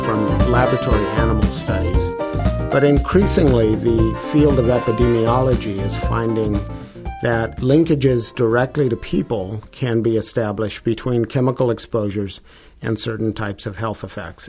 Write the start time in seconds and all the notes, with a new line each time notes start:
Already playing: C5
0.03 G3 E4 A#4, closed hi-hat
0.13 C4 D4 E4 A#4 C5, open hi-hat, muted conga
0.28 G1 E3 C4 D4 G4 D5, closed hi-hat, high conga
0.40 A#1 E4 D5 E5, kick, snare, clap
0.54 D4 E4 A#4 D5, closed hi-hat, high conga
0.66 G3 E4 A#4 D5, open hi-hat, muted conga, low conga
0.80 C3 G3, closed hi-hat
0.91 G3 E4 A#4 C5, kick, closed hi-hat, muted conga
1.05 closed hi-hat
1.16 C2 D4 E4 A#4 D5, open hi-hat, muted conga, high conga
1.31 closed hi-hat
1.42 C3 G3 C4 C5, kick, snare, clap
1.56 E4 E5, closed hi-hat, high conga
1.67 E1 D4 E4 A#4 E5, open hi-hat, muted conga, high conga, low conga
1.82 C4 E4 A#4 C5, closed hi-hat
1.93 F1 F3 C4 A#4, kick, closed hi-hat, muted conga, low conga
2.08 G4 A#4, closed hi-hat
2.19 D#4 G4 A#4 D5, open hi-hat, muted conga
2.33 G1, closed hi-hat, high conga
2.39 F5
2.45 A#1 D#5, kick, snare, clap, muted conga
2.59 D#4 G4 A#4, closed hi-hat, high conga
2.71 F5, clap, open hi-hat
2.85 F3 C4, snare, closed hi-hat
2.95 kick, closed hi-hat, muted conga
3.11 F1, closed hi-hat
3.21 C2 D#4 G4 A#4, open hi-hat, muted conga, high conga
3.36 A#1, closed hi-hat
3.48 A#1, kick, snare, clap
3.61 G1 D#4 G4 A#4, closed hi-hat, high conga
3.73 F3 C4, open hi-hat, high conga, low conga
3.87 F1 D#4 G4 A#4, closed hi-hat
3.98 A#1 A#2 F3 C5, kick, closed hi-hat, low conga
4.13 F3 D4 A4 A#4, closed hi-hat
4.23 C4 D4 A4 D5, open hi-hat
4.38 C2 F3 D4 D#4 A4 D#5, closed hi-hat, high conga
4.50 D2 F4 D5 F5, kick, snare, clap, muted conga
4.64 A3 C4 D4 F4 A4 D5, closed hi-hat, high conga
4.75 F3 D4 A#4 C5, open hi-hat, low conga
4.90 A#2 F3, snare, closed hi-hat
5.01 F3 D4 A#4, kick, closed hi-hat
5.16 closed hi-hat
5.27 A1 C4 D4 A4 D5, open hi-hat, high conga
5.41 closed hi-hat
5.52 A#2 F3 D4 D5, kick, snare, clap, muted conga
5.54 clap
5.66 D#4 D#5, closed hi-hat, high conga
5.78 A1 C4 D4 A4 D5, open hi-hat, muted conga, high conga, low conga
5.92 D4 F4 A4 F5, closed hi-hat
6.03 A#1 A#2 F3 C5, kick, closed hi-hat, muted conga, low conga
6.18 D4 A4, closed hi-hat
6.29 C4 D4 A4, open hi-hat
6.43 C2, closed hi-hat, high conga
6.53 A1 D5, kick, snare, clap, muted conga
6.69 C4 D4 A4, closed hi-hat, high conga
6.81 open hi-hat, muted conga, low conga
6.95 A#2 F3, snare, closed hi-hat
7.05 G5, kick, closed hi-hat
7.20 closed hi-hat
7.32 D2 C4 D4 A4 F5, open hi-hat, muted conga, high conga
7.46 closed hi-hat
7.58 C2, kick, snare, clap, muted conga
7.71 C4 D4 A4, closed hi-hat, high conga
7.83 C2, open hi-hat, high conga, low conga
7.98 C3 G3, closed hi-hat
8.07 C3 G3 C5, kick, closed hi-hat, muted conga, low conga
8.23 G3 E4 A#4, closed hi-hat
8.34 C4 D4 E4 A#4 C5, open hi-hat, muted conga
8.49 G1 E3 C4 D4 G4 D5, closed hi-hat, high conga
8.59 A#1 E4 D5 E5, kick, snare, clap
8.74 D4 E4 A#4 D5, closed hi-hat, high conga
8.85 G3 E4 A#4 C5, open hi-hat, low conga
9.00 C3 G3, snare, closed hi-hat
9.12 G3 E4 A#4, kick, closed hi-hat, muted conga
9.26 closed hi-hat
9.37 C2 D4 E4 A#4 D5, open hi-hat, high conga
9.52 closed hi-hat
9.63 C3 G3 C4 C5, kick, snare, clap, muted conga
9.65 clap
9.77 D4 D5, closed hi-hat, high conga
9.88 E1 C4 D4 E4 A#4 C5, open hi-hat, high conga, low conga
10.03 E4 A#4 E5, closed hi-hat
10.14 F1 F3 C4 C5, kick, closed hi-hat, muted conga, low conga
10.29 G4 A#4, closed hi-hat
10.40 D#4 G4 A#4, open hi-hat, muted conga
10.55 G1, closed hi-hat, high conga
10.65 A#1 D#5, kick, snare, clap
10.81 D#4 G4 A#4, closed hi-hat, high conga
10.91 F5, clap, open hi-hat, low conga
11.07 F3 C4, closed hi-hat
11.17 kick, closed hi-hat, muted conga
11.32 closed hi-hat
11.43 F1 D#4 G4 A#4, open hi-hat, high conga
11.58 closed hi-hat
11.69 C2, kick, snare, clap, muted conga
11.83 D#4 G4 A#4, closed hi-hat, high conga
11.95 E1, open hi-hat, high conga, low conga
12.09 F3 C4, closed hi-hat